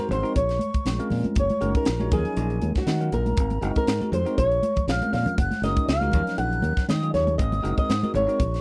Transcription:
Already playing: tine electric piano C4
0.00 tine electric piano G#3 D#4 F#4 C5, closed hi-hat
0.09 fingered electric bass G#1, nylon-string guitar C5, flute C6, closed hi-hat, low conga
0.22 tine electric piano G#3 C4 D#4 F#4 A#4, closed hi-hat
0.36 fingered electric bass A#1, nylon-string guitar C#5, flute C#6, kick, closed hi-hat
0.49 snare, closed hi-hat
0.59 closed hi-hat, high conga
0.74 kick, closed hi-hat
0.85 fingered electric bass A#1, snare, closed hi-hat, high conga
0.99 tine electric piano G#3 C4 C#4 F4 A#4, closed hi-hat
1.10 fingered electric bass A#2, open hi-hat, low conga
1.24 muted fingered electric bass stroke, closed hi-hat, high conga
1.35 fingered electric bass F#1, flute C#6, kick, closed hi-hat
1.40 nylon-string guitar C#5
1.50 closed hi-hat, high conga
1.61 fingered electric bass F#1, tine electric piano G#3 C#4 D#4 F#4 A#4, closed hi-hat
1.75 nylon-string guitar A#4, flute A#5, kick, closed hi-hat
1.85 fingered electric bass A#1, snare, closed hi-hat
1.99 tine electric piano G#3 C#4 D#4 F#4 C#5, closed hi-hat, high conga
2.11 fingered electric bass D#2, tine electric piano F#3 C#4 D#4 F4 A#4, nylon-string guitar G#4, kick, closed hi-hat, low conga
2.16 flute G#5
2.25 closed hi-hat
2.37 fingered electric bass A#1, closed hi-hat
2.50 closed hi-hat
2.62 fingered electric bass D#2, closed hi-hat, high conga
2.75 nylon-string guitar F#4, flute F#5, kick, snare, closed hi-hat
2.87 fingered electric bass D#3, snare, closed hi-hat, high conga
3.00 tine electric piano F#3 C#4 D#4 F4 A#4, closed hi-hat
3.12 fingered electric bass A#1, nylon-string guitar A#4, flute A#5, closed hi-hat, low conga
3.26 closed hi-hat, high conga
3.37 fingered electric bass G#1, kick, closed hi-hat
3.50 closed hi-hat, high conga
3.61 fingered electric bass F#1, tine electric piano G#3 C4 D#4 F#4 A#4, closed hi-hat
3.76 nylon-string guitar A#4, flute A#5, kick, closed hi-hat
3.87 fingered electric bass G#2, snare, closed hi-hat
4.00 tine electric piano G#3 C4 D#4 F#4 A#4, closed hi-hat, high conga
4.12 fingered electric bass F2, nylon-string guitar C5, closed hi-hat, low conga
4.17 flute C6
4.25 tine electric piano G#3 C4 D#4 F#4 A#4, closed hi-hat
4.38 fingered electric bass A#1, nylon-string guitar C#5, flute C#6, kick, closed hi-hat
4.52 closed hi-hat
4.63 closed hi-hat, high conga
4.76 kick, closed hi-hat, low conga
4.88 fingered electric bass A#1, nylon-string guitar F5, snare, closed hi-hat, high conga
4.92 flute F6
5.01 tine electric piano G#3 C4 C#4 F4 A#4, closed hi-hat, high conga
5.13 fingered electric bass A#2, nylon-string guitar F5, flute F6, snare, open hi-hat, low conga
5.26 muted fingered electric bass stroke, closed hi-hat, low conga
5.38 fingered electric bass F#1, nylon-string guitar F#5, flute F#6, kick, closed hi-hat
5.51 snare, closed hi-hat, high conga
5.62 fingered electric bass F#1, tine electric piano G#3 C#4 D#4 F#4 A#4, nylon-string guitar D#5, snare, closed hi-hat
5.66 flute D#6
5.76 kick, closed hi-hat
5.88 fingered electric bass C#2, nylon-string guitar F5, flute F6, snare, closed hi-hat
6.01 tine electric piano G#3 C#4 D#4 F#4 A#4, closed hi-hat, high conga
6.12 fingered electric bass D#2, tine electric piano F3 F#3 C#4 D#4 A#4, kick, closed hi-hat, low conga
6.27 snare, closed hi-hat
6.38 fingered electric bass A#1, nylon-string guitar F#5, flute F#6, closed hi-hat
6.53 closed hi-hat
6.62 fingered electric bass D#2, closed hi-hat, high conga
6.77 kick, snare, closed hi-hat
6.88 fingered electric bass D#3, nylon-string guitar D#5, flute D#6, snare, closed hi-hat, high conga
7.02 tine electric piano F#3 C#4 D#4 F4 G#4, closed hi-hat
7.14 fingered electric bass D#2, nylon-string guitar C#5, flute C#6, snare, closed hi-hat, low conga
7.27 closed hi-hat, high conga
7.38 fingered electric bass G#1, nylon-string guitar D#5, flute D#6, kick, closed hi-hat
7.52 closed hi-hat, high conga
7.62 fingered electric bass F#1, tine electric piano G#3 C4 D#4 F#4 A#4, closed hi-hat
7.77 nylon-string guitar D#5, flute D#6, kick, closed hi-hat
7.90 fingered electric bass G#2, snare, closed hi-hat
8.03 tine electric piano G#3 C4 D#4 F#4 A#4, closed hi-hat, high conga
8.14 fingered electric bass G#1, nylon-string guitar C#5, flute C#6, closed hi-hat, low conga
8.27 tine electric piano G#3 C4 D#4 F#4 A#4, closed hi-hat
8.40 fingered electric bass A#1, kick, closed hi-hat
8.54 snare, closed hi-hat

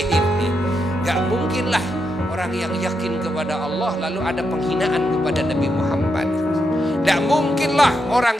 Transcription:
Already playing: grand piano C#3 F#3 A#3 C#4 G#4 A#4 B4 G#5 A#5 B5
0.12 grand piano F#1 F#2 G#4 G#5
0.38 grand piano B3
0.64 grand piano F#3
0.91 grand piano B3
1.15 grand piano F#3 F#4 F#5
1.40 grand piano D#4
1.67 grand piano F#3
1.92 grand piano D#4
2.19 grand piano F#2
2.44 grand piano A#3
2.70 grand piano F#3
2.96 grand piano A#3
3.20 grand piano F#3
3.46 grand piano C#4
3.72 grand piano F#3
3.96 grand piano C#4
4.18 grand piano B1, french horn F#4
4.42 grand piano F#3
4.64 grand piano D#3
4.87 grand piano B3
5.10 grand piano D#3
5.32 grand piano F#2, french horn D#4
5.54 grand piano G#2, french horn C#4
5.77 grand piano F#2
6.00 grand piano F#2, french horn D#4
6.24 grand piano F#3
6.47 grand piano E3
6.70 grand piano A#3
6.93 grand piano E3, french horn C#4
7.15 grand piano C#3
7.39 grand piano D#3
7.61 grand piano C#3
7.83 grand piano B1, french horn B3
8.05 grand piano F#3

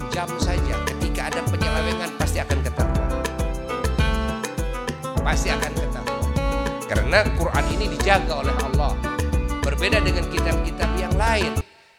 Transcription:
Already playing: grand piano B2 F#3 A3 D4, analog synth pad B4 A5 D6
0.00 tenor saxophone B3
0.12 finger snap, cross-stick, low bongo, low conga, shaker
0.28 tenor saxophone B3, low bongo, shaker
0.40 log drum bass D2, grand piano D3 F#3 A3, analog synth pad A4 F#5, kick, low conga, shaker
0.45 grand piano F#4
0.58 clean electric guitar C#4 A4, kick, shaker
0.72 tenor saxophone D4, clean electric guitar D4 B4, shaker
0.87 finger snap, cross-stick, shaker
1.01 clean electric guitar D4 B4, kick, high bongo, shaker
1.17 shaker
1.31 tenor saxophone B3, clean electric guitar C#4 A4, finger snap, cross-stick, shaker
1.47 log drum bass F#2, shaker
1.61 log drum bass D2, tenor saxophone A3, kick, low conga, shaker
1.76 clean electric guitar D4 B4, shaker
1.90 finger snap, cross-stick, low bongo, shaker
2.06 clean electric guitar C#4 A4, shaker
2.20 log drum bass E2, clean electric guitar D4 B4, finger snap, kick, cross-stick, high bongo, shaker
2.36 shaker
2.50 log drum bass D2, clean electric guitar C#4 A4, finger snap, cross-stick, low bongo, low conga, shaker
2.65 low bongo, shaker
2.77 log drum bass C2, grand piano C3 E3 G3, analog synth pad C5 G5 E6, kick, low conga, shaker
2.82 grand piano E4
2.95 clean electric guitar C4 A4, kick, shaker
3.10 tenor saxophone C4, clean electric guitar D4 B4, shaker
3.25 finger snap, cross-stick, shaker
3.39 clean electric guitar E4 B4, kick, high bongo, shaker
3.54 shaker
3.68 tenor saxophone B3, clean electric guitar C4 A4, shaker
3.84 log drum bass B1, clean electric guitar C4 A4, finger snap, cross-stick, shaker
3.99 log drum bass C2, tenor saxophone A3, clean electric guitar E4 B4, kick, low conga, shaker
4.14 shaker
4.28 clean electric guitar E4 C5, low bongo, shaker
4.44 clean electric guitar D4 B4, finger snap, cross-stick, shaker
4.58 clean electric guitar E4 B4, kick, high bongo, shaker
4.74 tenor saxophone B3, shaker
4.88 finger snap, cross-stick, low bongo, low conga, shaker
5.03 tenor saxophone C4, low bongo, shaker
5.15 log drum bass A1, grand piano B2 E3 A3, analog synth pad B4 A5 C#6, kick, low conga, shaker
5.20 grand piano C#4
5.33 clean electric guitar C#4 A4, kick, shaker
5.47 tenor saxophone A3, clean electric guitar D4 B4, shaker
5.62 finger snap, cross-stick, shaker
5.76 clean electric guitar E4 B4, kick, high bongo, shaker
5.92 shaker
6.06 tenor saxophone C#4, clean electric guitar C#4 A4, finger snap, cross-stick, shaker
6.22 log drum bass C#2, shaker
6.36 log drum bass A1, tenor saxophone C#4, kick, low conga, shaker
6.52 clean electric guitar D4 B4, shaker
6.66 finger snap, cross-stick, low bongo, shaker
6.81 clean electric guitar C#4 A4, shaker
6.95 log drum bass B1, clean electric guitar E4 B4, kick, snare, high bongo, shaker
7.11 mid tom, shaker
7.25 log drum bass A1, clean electric guitar C#4 A4, low bongo, low conga, shaker
7.35 floor tom
7.40 low bongo, shaker
7.52 log drum bass B1, grand piano B2 F#3 A3, tenor saxophone E4, analog synth pad B4 A5 D6, kick, crash, low conga, shaker
7.57 grand piano D4
7.70 clean electric guitar C#4 A4, kick, shaker
7.85 clean electric guitar D4 B4, shaker
8.00 log drum bass A1, tenor saxophone F#4, finger snap, cross-stick, shaker
8.14 clean electric guitar D4 B4, kick, high bongo, shaker
8.29 shaker
8.44 log drum bass B1, tenor saxophone B3, clean electric guitar C#4 A4, shaker
8.59 clean electric guitar C#4 A4, finger snap, cross-stick, shaker
8.74 log drum bass B1, clean electric guitar D4 B4, kick, low conga, shaker
8.89 shaker
9.03 tenor saxophone D4, clean electric guitar F#4 D5, high bongo, low bongo, shaker
9.19 log drum bass D2, clean electric guitar D4 B4, finger snap, cross-stick, shaker
9.33 log drum bass B1, clean electric guitar D4 B4, kick, high bongo, shaker
9.49 tenor saxophone D4, shaker
9.63 log drum bass B1, finger snap, cross-stick, low bongo, low conga, shaker
9.78 tenor saxophone B3, shaker
9.90 log drum bass D2, grand piano D3 F#3 A3, tenor saxophone D4, analog synth pad A4 F#5, kick, low conga, shaker
9.95 grand piano E4
10.01 grand piano F#4
10.08 clean electric guitar C#4 A4, kick, shaker
10.22 clean electric guitar D4 B4, shaker
10.37 log drum bass B1, tenor saxophone E4, finger snap, cross-stick, shaker
10.52 clean electric guitar D4 B4, kick, high bongo, shaker
10.67 shaker
10.81 log drum bass A1, tenor saxophone A3, clean electric guitar C#4 A4, finger snap, cross-stick, shaker
10.97 shaker
11.11 log drum bass D2, kick, low conga, shaker
11.27 clean electric guitar D4 B4, shaker
11.41 tenor saxophone A3, finger snap, cross-stick, high bongo, low bongo, shaker
11.56 log drum bass D2, clean electric guitar C#4 A4, shaker

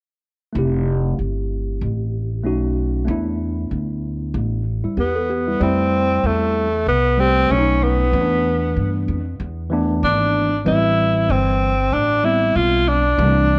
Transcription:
0.53 upright bass F1, tine electric piano A3 C4 E4
0.59 tine electric piano G4
1.19 upright bass G1
1.81 upright bass A1
2.44 upright bass B1, tine electric piano A3 C#4 D#4 F#4
3.05 upright bass E2, tine electric piano A3 B3
3.09 tine electric piano D4 E4
3.71 upright bass D2
4.34 upright bass A1
4.84 tine electric piano G3 E4, muted upright bass stroke
4.97 upright bass E2, tine electric piano B3 G4, tenor saxophone B3
5.15 tine electric piano A4
5.29 tine electric piano B3 G4
5.48 tine electric piano G3 E4
5.60 upright bass F2, tine electric piano G3 A3 C4 E4, tenor saxophone C4
6.24 upright bass E2, tenor saxophone A3
6.87 upright bass C2, tenor saxophone B3
7.18 tine electric piano G3 A3 C4 G4, tenor saxophone C4
7.49 upright bass B1, tine electric piano F#3 A3 C#4 D4, tenor saxophone C#4
7.58 tine electric piano D#4
7.83 tenor saxophone B3
8.12 upright bass E2, tine electric piano E3 A3 B3 C#4
8.22 tine electric piano D4
8.77 upright bass G2
9.08 upright bass F2
9.40 upright bass E2
9.70 tine electric piano E3 A3 B3 D4
10.03 upright bass G#1, tenor saxophone D4
10.65 upright bass A1, tine electric piano E3 G3 C4 B4, tenor saxophone E4
11.29 upright bass G1, tenor saxophone C4
11.92 upright bass A1, tenor saxophone D4
12.24 tine electric piano G3 B3 C4, tenor saxophone E4
12.55 upright bass B1, tenor saxophone F4
12.88 tenor saxophone D4
13.18 upright bass C2, tine electric piano E3 G3 A3 D4

